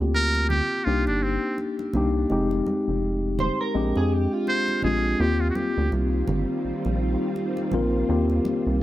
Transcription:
0.00 0.61 D2 medium
0.00 0.63 A#3 medium
0.00 0.63 C4 medium
0.00 0.64 F4 medium
0.00 0.67 G4 medium
0.15 0.47 A#4 loud
0.15 muted conga soft
0.35 muted conga soft
0.49 0.86 G4 medium
0.49 high conga medium
0.49 low conga medium
0.84 1.09 C2 loud
0.84 1.79 A#3 medium
0.84 1.79 D4 medium
0.84 1.80 D#4 medium
0.84 1.06 F4 medium
0.84 1.80 G4 medium
1.07 1.39 G1 medium
1.07 1.24 D4 medium
1.07 muted conga soft
1.22 1.58 C4 medium
1.58 muted conga soft
1.79 muted conga soft
1.93 2.26 C2 medium
1.93 2.25 A#3 medium
1.93 2.25 D4 medium
1.93 2.26 D#4 medium
1.93 2.26 G4 medium
1.93 high conga medium
1.93 low conga medium
2.30 2.62 F1 loud
2.30 3.52 G#3 medium
2.30 3.53 C4 medium
2.30 3.53 D#4 medium
2.30 3.53 G4 medium
2.30 muted conga soft
2.51 muted conga soft
2.67 high conga medium
2.88 3.51 F1 medium
3.39 3.59 C5 medium
3.39 high conga medium
3.39 low conga medium
3.61 3.94 A#4 medium
3.74 3.93 A#1 loud
3.74 4.68 G#3 medium
3.74 4.68 C4 medium
3.74 4.68 D4 medium
3.74 4.69 G4 medium
3.96 4.27 F2 medium
3.96 4.12 G#4 medium
3.96 muted conga soft
4.12 4.33 G4 medium
4.33 5.16 F4 medium
4.47 4.81 C5 loud
4.47 muted conga soft
4.68 muted conga soft
4.82 5.15 A#1 medium
4.82 5.14 G#3 medium
4.82 5.15 C4 medium
4.82 5.15 D4 medium
4.82 5.15 F4 medium
4.82 5.22 G#4 medium
4.82 high conga medium
4.82 low conga medium
5.19 5.51 D#2 loud
5.19 8.83 D#3 medium
5.19 8.83 G3 medium
5.19 6.42 A#3 medium
5.19 8.83 C4 medium
5.19 6.42 C4 medium
5.19 8.83 F4 medium
5.19 6.43 F4 medium
5.19 5.42 G4 medium
5.19 6.43 G4 medium
5.41 5.49 F4 medium
5.50 5.57 F#4 medium
5.55 5.92 G4 medium
5.55 high conga medium
5.78 5.90 D2 medium
5.92 6.23 C2 medium
5.92 muted conga soft
6.28 6.46 G1 loud
6.28 high conga medium
6.28 low conga medium
6.65 6.73 A#1 soft
6.85 7.17 A#1 medium
6.85 muted conga soft
7.36 muted conga soft
7.57 muted conga soft
7.71 8.04 A#1 medium
7.71 8.03 A#3 medium
7.71 8.04 C4 medium
7.71 8.04 F4 medium
7.71 8.04 A#4 medium
7.71 high conga medium
7.71 low conga medium
8.08 8.40 D#2 loud
8.08 8.83 A#3 medium
8.08 8.83 C4 medium
8.08 8.83 F4 medium
8.08 8.83 G4 medium
8.30 muted conga soft
8.45 high conga medium
8.67 8.83 C2 medium

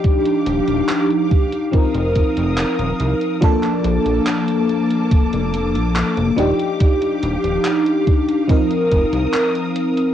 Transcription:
0.00 1.65 F3 medium
0.00 1.65 D4 medium
0.00 1.65 D#4 medium
0.00 1.66 G4 loud
0.00 1.71 G4 medium
0.00 3.39 F5 medium
0.00 1.71 D6 medium
0.04 kick loud
0.04 closed hi-hat medium
0.26 closed hi-hat soft
0.46 0.61 D#1 loud
0.46 closed hi-hat medium
0.68 0.82 D#1 medium
0.68 closed hi-hat soft
0.89 clap loud
0.89 closed hi-hat medium
1.10 closed hi-hat soft
1.31 kick loud
1.31 closed hi-hat soft
1.52 closed hi-hat soft
1.71 3.33 F3 medium
1.71 3.34 C4 medium
1.71 3.34 D#4 medium
1.71 3.41 A#4 medium
1.71 3.35 A#4 medium
1.71 3.41 D#6 medium
1.71 kick loud
1.71 closed hi-hat medium
1.94 2.23 F1 medium
1.94 closed hi-hat soft
2.15 kick medium
2.15 closed hi-hat medium
2.37 2.65 F1 medium
2.37 closed hi-hat soft
2.58 clap loud
2.58 closed hi-hat medium
2.79 2.93 D#1 loud
2.79 closed hi-hat soft
3.00 3.14 C2 medium
3.00 closed hi-hat medium
3.21 closed hi-hat soft
3.41 6.29 F3 loud
3.41 6.30 A#3 medium
3.41 6.35 A#3 medium
3.41 6.30 D4 medium
3.41 6.31 A4 loud
3.41 6.35 A5 medium
3.41 8.45 D6 medium
3.41 kick loud
3.41 closed hi-hat medium
3.63 clap soft
3.63 closed hi-hat soft
3.85 3.99 A#1 medium
3.85 closed hi-hat medium
4.06 4.20 A#1 medium
4.06 closed hi-hat soft
4.27 clap loud
4.27 closed hi-hat medium
4.48 closed hi-hat soft
4.69 closed hi-hat soft
4.90 closed hi-hat soft
5.11 5.29 F1 soft
5.11 kick loud
5.11 closed hi-hat medium
5.33 5.77 F1 medium
5.33 closed hi-hat soft
5.54 closed hi-hat medium
5.75 6.03 A#1 medium
5.75 closed hi-hat soft
5.96 clap loud
5.96 closed hi-hat medium
6.17 6.31 F1 loud
6.17 closed hi-hat soft
6.36 6.52 D#1 medium
6.36 8.40 F3 medium
6.36 8.41 D4 medium
6.36 8.41 D#4 medium
6.36 8.48 G4 medium
6.36 8.42 G4 loud
6.36 10.14 F5 medium
6.36 closed hi-hat medium
6.59 closed hi-hat soft
6.80 kick loud
6.80 closed hi-hat medium
7.01 closed hi-hat soft
7.22 7.37 D#1 loud
7.22 closed hi-hat medium
7.44 7.58 D#1 medium
7.44 closed hi-hat soft
7.65 clap loud
7.65 closed hi-hat loud
7.86 closed hi-hat soft
8.07 kick loud
8.07 closed hi-hat soft
8.29 closed hi-hat soft
8.48 10.09 F3 medium
8.48 10.10 C4 medium
8.48 10.10 D#4 medium
8.48 10.14 A#4 medium
8.48 10.11 A#4 medium
8.48 10.14 D#6 medium
8.48 kick loud
8.48 closed hi-hat medium
8.71 closed hi-hat soft
8.92 9.06 F1 medium
8.92 kick medium
8.92 closed hi-hat medium
9.13 9.27 C2 medium
9.13 closed hi-hat soft
9.34 clap loud
9.34 closed hi-hat medium
9.55 closed hi-hat soft
9.76 closed hi-hat medium
9.97 closed hi-hat soft

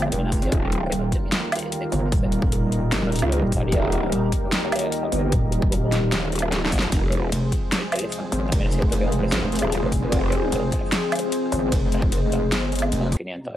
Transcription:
0.00 0.11 G1 loud
0.00 0.48 C3 medium
0.00 0.48 F3 medium
0.00 0.48 G#3 medium
0.00 6.88 F4 medium
0.00 0.48 G#4 medium
0.00 1.66 G5 medium
0.00 low woodblock medium
0.12 0.41 F1 loud
0.12 closed hi-hat medium
0.32 kick medium
0.32 open hi-hat medium
0.42 0.51 G#1 medium
0.42 closed hi-hat soft
0.52 0.91 D#1 loud
0.52 6.88 D#3 medium
0.52 6.88 G3 medium
0.52 6.88 A#3 medium
0.52 7.56 D#4 medium
0.52 6.88 A#4 medium
0.52 kick loud
0.52 closed hi-hat medium
0.72 closed hi-hat soft
0.92 1.11 D#1 loud
0.92 closed hi-hat medium
1.02 6.92 G4 medium
1.12 3.82 F5 medium
1.12 kick medium
1.12 closed hi-hat medium
1.32 snare loud
1.32 closed hi-hat medium
1.52 closed hi-hat soft
1.52 low woodblock medium
1.55 closed hi-hat medium
1.59 closed hi-hat medium
1.72 closed hi-hat medium
1.92 2.11 G1 medium
1.92 open hi-hat medium
2.12 2.91 D#1 loud
2.12 kick loud
2.12 closed hi-hat medium
2.32 closed hi-hat soft
2.42 kick loud
2.52 closed hi-hat medium
2.72 closed hi-hat medium
2.92 3.01 G1 loud
2.92 snare loud
2.92 closed hi-hat medium
3.02 3.21 D#1 loud
3.12 closed hi-hat soft
3.16 closed hi-hat medium
3.19 3.41 C#2 loud
3.19 closed hi-hat medium
3.19 low woodblock medium
3.32 closed hi-hat medium
3.42 3.71 D#1 loud
3.52 kick medium
3.52 open hi-hat medium
3.70 4.11 D#1 loud
3.70 6.92 D#5 medium
3.70 kick loud
3.70 closed hi-hat medium
3.92 closed hi-hat medium
4.12 4.31 D#1 loud
4.12 closed hi-hat medium
4.32 kick medium
4.32 closed hi-hat medium
4.52 snare loud
4.52 closed hi-hat medium
4.72 closed hi-hat soft
4.72 low woodblock medium
4.76 closed hi-hat medium
4.79 closed hi-hat medium
4.92 closed hi-hat medium
5.12 5.31 G1 loud
5.12 open hi-hat loud
5.32 6.11 D#1 loud
5.32 kick loud
5.32 closed hi-hat medium
5.52 closed hi-hat medium
5.62 kick loud
5.72 closed hi-hat medium
5.92 snare medium
5.92 closed hi-hat medium
6.12 6.53 D#1 loud
6.12 snare loud
6.12 closed hi-hat medium
6.32 closed hi-hat soft
6.36 closed hi-hat medium
6.39 closed hi-hat medium
6.39 low woodblock medium
6.52 6.71 D1 loud
6.52 snare medium
6.52 closed hi-hat medium
6.66 snare medium
6.72 6.81 G1 loud
6.72 kick medium
6.72 open hi-hat loud
6.79 6.91 D#1 loud
6.79 snare loud
6.79 closed hi-hat soft
6.92 7.31 F1 loud
6.92 13.17 F3 medium
6.92 13.17 G#3 medium
6.92 13.17 C4 medium
6.92 13.17 G#4 medium
6.92 13.17 C5 medium
6.92 kick loud
6.92 closed hi-hat medium
6.92 ride medium
7.12 closed hi-hat medium
7.28 7.51 F1 loud
7.28 13.17 G#4 medium
7.28 closed hi-hat medium
7.28 ride soft
7.35 10.75 F5 medium
7.52 kick medium
7.52 closed hi-hat medium
7.72 snare loud
7.72 closed hi-hat medium
7.72 ride medium
7.92 closed hi-hat medium
7.92 low woodblock medium
7.96 closed hi-hat medium
7.99 closed hi-hat medium
8.12 closed hi-hat medium
8.12 ride soft
8.32 8.51 G#1 medium
8.32 open hi-hat loud
8.52 9.31 F1 loud
8.52 kick loud
8.52 closed hi-hat medium
8.52 ride medium
8.72 closed hi-hat soft
8.82 kick loud
8.92 closed hi-hat medium
8.92 ride soft
9.12 closed hi-hat medium
9.32 9.41 G#1 loud
9.32 snare loud
9.32 closed hi-hat medium
9.32 ride medium
9.42 9.61 F1 loud
9.52 closed hi-hat medium
9.55 closed hi-hat medium
9.59 9.81 D#1 loud
9.59 closed hi-hat medium
9.59 low woodblock soft
9.72 closed hi-hat medium
9.72 ride soft
9.82 10.11 F1 loud
9.92 kick medium
9.92 open hi-hat loud
10.12 10.51 F1 loud
10.12 kick loud
10.12 closed hi-hat medium
10.12 ride medium
10.32 closed hi-hat medium
10.52 10.71 F1 medium
10.52 closed hi-hat medium
10.52 ride soft
10.63 13.17 D#5 medium
10.72 kick medium
10.72 closed hi-hat medium
10.92 snare loud
10.92 closed hi-hat medium
10.92 ride medium
11.12 closed hi-hat medium
11.12 low woodblock medium
11.15 closed hi-hat medium
11.19 closed hi-hat medium
11.32 closed hi-hat medium
11.32 ride soft
11.52 11.71 G#1 loud
11.52 open hi-hat loud
11.72 12.51 F1 loud
11.72 kick loud
11.72 closed hi-hat medium
11.72 ride medium
11.92 closed hi-hat medium
12.02 kick loud
12.12 closed hi-hat medium
12.12 ride soft
12.32 closed hi-hat medium
12.52 12.91 G1 loud
12.52 snare loud
12.52 closed hi-hat medium
12.52 ride medium
12.72 closed hi-hat soft
12.75 closed hi-hat medium
12.79 closed hi-hat medium
12.79 low woodblock medium
12.92 13.17 F1 medium
12.92 closed hi-hat medium
12.92 ride soft
13.12 kick medium
13.12 open hi-hat medium

